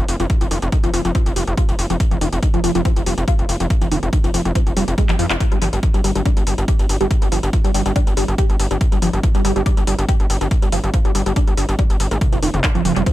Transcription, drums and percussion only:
0.08 open hi-hat loud
0.20 closed hi-hat soft
0.30 kick loud
0.30 closed hi-hat medium
0.41 closed hi-hat soft
0.51 open hi-hat loud
0.62 closed hi-hat medium
0.72 kick loud
0.72 closed hi-hat medium
0.84 closed hi-hat soft
0.94 open hi-hat loud
1.05 closed hi-hat soft
1.15 kick loud
1.15 closed hi-hat medium
1.26 closed hi-hat soft
1.36 open hi-hat loud
1.47 closed hi-hat soft
1.57 kick loud
1.57 closed hi-hat medium
1.69 closed hi-hat soft
1.79 open hi-hat loud
1.90 closed hi-hat soft
2.00 kick loud
2.00 closed hi-hat medium
2.11 closed hi-hat soft
2.21 open hi-hat medium
2.33 closed hi-hat medium
2.43 kick loud
2.43 closed hi-hat medium
2.54 closed hi-hat soft
2.64 open hi-hat loud
2.75 closed hi-hat medium
2.85 kick loud
2.85 closed hi-hat medium
2.96 closed hi-hat medium
3.06 open hi-hat loud
3.18 closed hi-hat medium
3.28 kick loud
3.28 closed hi-hat medium
3.39 closed hi-hat medium
3.49 open hi-hat loud
3.60 closed hi-hat medium
3.70 kick loud
3.70 closed hi-hat medium
3.82 closed hi-hat medium
3.92 open hi-hat loud
4.03 closed hi-hat medium
4.13 kick loud
4.13 closed hi-hat medium
4.24 closed hi-hat medium
4.34 open hi-hat loud
4.45 closed hi-hat medium
4.55 kick loud
4.55 closed hi-hat loud
4.67 closed hi-hat medium
4.77 open hi-hat loud
4.88 closed hi-hat medium
4.98 kick loud
4.98 closed hi-hat medium
5.09 clap medium
5.09 closed hi-hat medium
5.19 open hi-hat loud
5.30 clap loud
5.30 closed hi-hat medium
5.40 kick loud
5.40 closed hi-hat loud
5.52 closed hi-hat medium
5.62 open hi-hat loud
5.73 closed hi-hat medium
5.83 kick loud
5.83 closed hi-hat medium
5.94 closed hi-hat medium
6.04 open hi-hat loud
6.15 closed hi-hat medium
6.26 kick loud
6.26 closed hi-hat medium
6.37 closed hi-hat medium
6.47 open hi-hat loud
6.58 closed hi-hat medium
6.68 kick loud
6.68 closed hi-hat loud
6.79 closed hi-hat medium
6.89 open hi-hat loud
7.01 closed hi-hat medium
7.11 kick loud
7.11 closed hi-hat loud
7.22 closed hi-hat medium
7.32 open hi-hat loud
7.43 closed hi-hat medium
7.53 kick loud
7.53 closed hi-hat loud
7.64 closed hi-hat medium
7.74 open hi-hat loud
7.86 closed hi-hat medium
7.96 kick loud
7.96 closed hi-hat loud
8.07 closed hi-hat medium
8.17 open hi-hat loud
8.28 closed hi-hat medium
8.38 kick loud
8.38 closed hi-hat medium
8.50 closed hi-hat medium
8.60 open hi-hat loud
8.71 closed hi-hat medium
8.81 kick loud
8.81 closed hi-hat loud
8.92 closed hi-hat medium
9.02 open hi-hat loud
9.13 closed hi-hat medium
9.23 kick loud
9.23 closed hi-hat medium
9.35 closed hi-hat medium
9.45 open hi-hat loud
9.56 closed hi-hat medium
9.66 kick loud
9.66 closed hi-hat medium
9.77 closed hi-hat medium
9.87 open hi-hat loud
9.99 closed hi-hat medium
10.09 kick loud
10.09 closed hi-hat medium
10.20 closed hi-hat medium
10.30 open hi-hat loud
10.41 closed hi-hat medium
10.51 kick loud
10.51 closed hi-hat medium
10.62 closed hi-hat medium
10.72 open hi-hat loud
10.84 closed hi-hat medium
10.94 kick loud
10.94 closed hi-hat medium
11.05 closed hi-hat medium
11.15 open hi-hat loud
11.26 closed hi-hat medium
11.36 kick loud
11.36 closed hi-hat medium
11.47 closed hi-hat medium
11.57 open hi-hat loud
11.69 closed hi-hat medium
11.79 kick loud
11.79 closed hi-hat medium
11.90 closed hi-hat medium
12.00 open hi-hat loud
12.11 closed hi-hat medium
12.21 kick loud
12.21 closed hi-hat medium
12.21 mid tom medium
12.33 closed hi-hat medium
12.43 open hi-hat loud
12.54 closed hi-hat medium
12.54 mid tom medium
12.64 kick loud
12.64 clap loud
12.64 closed hi-hat medium
12.75 closed hi-hat soft
12.85 open hi-hat loud
12.85 mid tom medium
12.96 closed hi-hat soft
13.06 kick loud
13.06 closed hi-hat medium

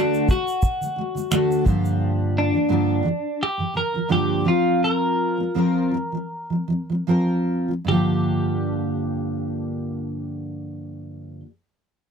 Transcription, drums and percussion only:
0.14 shaker soft
0.29 kick medium
0.29 shaker soft
0.48 shaker soft
0.62 kick medium
0.62 shaker medium
0.82 shaker soft
1.17 shaker soft
1.32 finger snap medium
1.32 shaker medium
1.51 shaker soft
1.66 kick medium
1.66 shaker soft
1.85 shaker soft

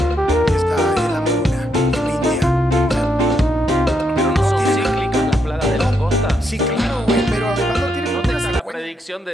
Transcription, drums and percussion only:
0.29 closed hi-hat loud
0.48 kick loud
0.48 closed hi-hat medium
0.77 closed hi-hat medium
0.96 cross-stick loud
0.96 closed hi-hat medium
1.26 closed hi-hat loud
1.45 kick loud
1.45 closed hi-hat medium
1.74 cross-stick medium
1.74 closed hi-hat loud
1.93 cross-stick loud
1.93 closed hi-hat medium
2.23 closed hi-hat loud
2.42 kick loud
2.42 closed hi-hat medium
2.72 closed hi-hat medium
2.90 cross-stick loud
2.90 closed hi-hat medium
3.20 open hi-hat medium
3.30 cross-stick medium
3.39 kick loud
3.39 closed hi-hat medium
3.68 closed hi-hat loud
3.87 cross-stick loud
3.87 closed hi-hat medium
4.18 closed hi-hat loud
4.36 kick loud
4.36 closed hi-hat medium
4.65 closed hi-hat medium
4.84 cross-stick loud
4.84 closed hi-hat medium
5.13 closed hi-hat loud
5.32 kick loud
5.32 closed hi-hat medium
5.61 cross-stick medium
5.61 closed hi-hat medium
5.80 cross-stick loud
5.80 closed hi-hat medium
6.11 closed hi-hat loud
6.29 kick loud
6.29 closed hi-hat medium
6.59 closed hi-hat medium
6.78 snare medium
7.08 snare medium
7.17 snare loud
7.27 kick loud
7.27 closed hi-hat medium
7.56 closed hi-hat medium
7.75 cross-stick loud
7.75 closed hi-hat medium
8.06 closed hi-hat medium
8.24 kick loud
8.24 closed hi-hat medium
8.53 closed hi-hat medium

